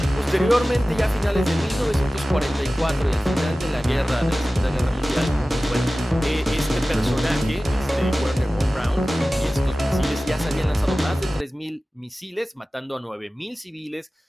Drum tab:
RD |x---x---x---x---x---x---x-------|x---x---x---x---x---x---x---x---|x---x---x---x---x---xxxxx---x-x-|x-x-x---x---x-x-x-x-x---xxxxx---|
HH |----------------------------o---|--------------------------------|--------------------------------|--------------------------------|
SD |----o---o-o-------------o-o---o-|--------o-o---o-------o-o-------|----o---o-o---------oooo----o-o-|o-o-----o-o-o-o-o-o---o-oooo----|
BD |o-----------o---o---o-----------|o-----o-----------o-o-----------|o-----------o---o-------o-------|------o-------------------------|

RD |x---x---x---x---x---x---x-------|x---x---x---x---x---x---x---x---|
HH |----------------------------o---|--------------------------------|
SD |----o---o-o-------------o-o---o-|--------o-o---o-------o-o-------|
BD |o-----------o---o---o-----------|o-----o-----------o-o-----------|